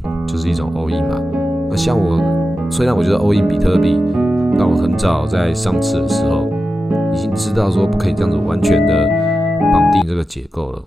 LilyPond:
<<
  \new Staff \with { instrumentName = "Flute" } { \time 6/8 \key a \major \tempo 4. = 49 r2. | r2. | r2. | r4. e''4 gis''8 | }
  \new Staff \with { instrumentName = "Nylon-string guitar" } { \time 6/8 \key a \major e,8 a8 <a cis'>8 <a cis'>8 e8 <a cis'>8 | e,8 gis8 <gis d'>8 <gis d'>8 b,8 <gis d'>8 | a,8 a8 <a cis'>8 <a cis'>8 e8 <a cis'>8 | a,8 gis8 <gis d'>8 <gis d'>8 e8 <gis d'>8 | }
>>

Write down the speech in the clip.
就是一种 all in 嘛？那像我，虽然我觉得 all in 比特币，但我很早在上次的时候已经知道说不可以这样子完全的绑定这个结构了。